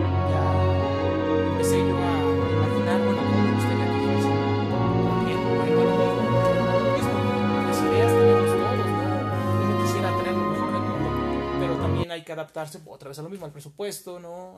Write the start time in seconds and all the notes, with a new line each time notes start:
Already playing: C#4
0.01 F#1 F#2 F#3 C#4 F#4 C#5 A#5
0.41 A#3 C#4 A#5
0.81 F#1 F#2 D#4 F#4 G#4
1.01 B4
1.20 A#4 A#5
1.40 B4
1.58 F#1 F#2 C#4 F#4 A#4
1.99 C#4 G#4 A#5
2.18 A#4
2.36 G#1 G#2 F3 B3 B4 F5 B5
2.78 C#4 F5
3.15 G#1 G#2 B3 F4 G#4
3.55 G#4 B4 F5
3.94 G#1 G#2 C#4 F4
4.32 B3 C#4 F5
4.69 A#1 A#2 F#3 A#3 F#4 C#5 A#5
5.08 G#3 C#4 F#5
5.46 A#1 A#2 F#3 F#4 A#4
5.84 A#4 C#5 F#5
6.04 B4
6.22 A#1 A#2 A#3 F#4 C#5
6.60 C#4 F#5
6.98 G#1 G#2 B3 B4 D#5 F#5 G#5
7.37 C#4 D#4 F#5
7.74 G#1 G#2 D#4 F#4 A#4
8.14 B4 F#5
8.34 F#4
8.53 G#1 G#2 B3 F#4 G#4
8.92 C#4 D#4 F#5
9.30 G#2 F#3 C4 F4 D#5 C6
9.35 G#1
9.70 A#3 D#4 C6
10.10 G#1 G#2 G#3 F#4
10.51 B3 D#4 C5 C6
10.92 C#2 C#3 G#3 F4 D#5 B5
11.35 G#4 B4 B5
11.77 F#1 F#2 A#3 F4 C#5 A#5